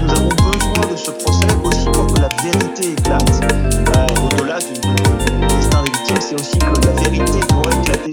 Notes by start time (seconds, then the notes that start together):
Already playing: F1 G#3 A#3 C4 F4 A#4 D#5
0.08 D#4 F4 G4 G#4 A#4 G5 A#5
0.16 C2, open hi-hat, shaker
0.30 closed hi-hat, high woodblock, shaker
0.38 F1 G#5 C6, kick, closed hi-hat, shaker
0.53 finger snap
0.60 G5 A#5, open hi-hat, high woodblock, shaker
0.75 F2 D#4 F4 G4 G#4 A#4, finger snap, closed hi-hat, shaker
0.83 cross-stick, closed hi-hat, shaker
1.05 open hi-hat, shaker
1.20 closed hi-hat, shaker
1.27 F2 G#5 C6, closed hi-hat, shaker
1.42 finger snap, closed hi-hat
1.49 D#4 F4 G4 G#4 A#4, kick, open hi-hat, high woodblock, shaker
1.64 F1 G5 A#5, shaker
1.71 cross-stick, closed hi-hat, shaker
1.86 D#4 F4 G4 G#4 A#4 G#5 C6
1.94 D#4 F4 G4 G#4 A#4, open hi-hat, shaker
2.09 G#1, closed hi-hat, shaker
2.16 C4 F4 F5 A5, kick, closed hi-hat
2.31 finger snap
2.38 A#4 G5, open hi-hat, high woodblock, shaker
2.53 G2 C4 F4 G4 A4 A#4, finger snap, closed hi-hat, shaker
2.60 cross-stick, closed hi-hat, shaker
2.72 A#3
2.82 open hi-hat, shaker
2.97 kick, closed hi-hat, shaker
3.05 G1 C4 F4 G4 A4 A#4 F5 A5, closed hi-hat, shaker
3.20 closed hi-hat
3.27 C4 F4 G4 A4 A#4 D5, kick, open hi-hat, shaker
3.42 C4 F4 G4 A4 A#4 D5 F5, cross-stick, shaker
3.49 cross-stick, closed hi-hat, shaker
3.64 G4 E5
3.71 F1, open hi-hat, shaker
3.86 C4 F4 G4 A4 A#4, closed hi-hat, high woodblock, shaker
3.94 G1 G5 A#5, kick, closed hi-hat, shaker
4.09 finger snap
4.16 F5 A5, open hi-hat, high woodblock, shaker
4.31 G2 C4 F4 G4 A4 A#4, finger snap, closed hi-hat, shaker
4.38 cross-stick, closed hi-hat, shaker
4.61 open hi-hat, shaker
4.74 closed hi-hat, shaker
4.82 G2 G5 A#5, closed hi-hat, shaker
4.98 finger snap, closed hi-hat
5.05 C4 F4 G4 A4 A#4, kick, open hi-hat, high woodblock, shaker
5.20 G1 F5 A5, shaker
5.27 cross-stick, closed hi-hat
5.42 C4 F4 G4 A4 A#4 G5 A#5
5.49 C4 F4 G4 A4 A#4, open hi-hat, shaker
5.64 A#1, closed hi-hat, shaker
5.71 A5 C6, kick, closed hi-hat
5.86 finger snap
5.94 G5 A#5, open hi-hat, high woodblock, shaker
6.08 G2 C4 F4 G4 A4 A#4, finger snap, closed hi-hat, shaker
6.16 cross-stick, closed hi-hat, shaker
6.38 open hi-hat, shaker
6.53 kick, closed hi-hat, shaker
6.60 C2 C4 D4 D#4 F4 A#4 C5 D5 D#5 C6, closed hi-hat, shaker
6.75 closed hi-hat
6.82 D4 D#4 F4 A#4 C5, kick, open hi-hat, shaker
6.97 G5 A#5, cross-stick, shaker
7.05 cross-stick, closed hi-hat, shaker
7.20 D4 D#4 F4 A#4 C5 D#5 C6
7.27 G1, open hi-hat, shaker
7.42 closed hi-hat, high woodblock, shaker
7.49 C2 G5 A#5, kick, closed hi-hat
7.64 finger snap
7.71 C5 A5, open hi-hat, high woodblock, shaker
7.86 G1 D4 D#4 F4 A#4 C5, finger snap, closed hi-hat, shaker
7.93 cross-stick, closed hi-hat, shaker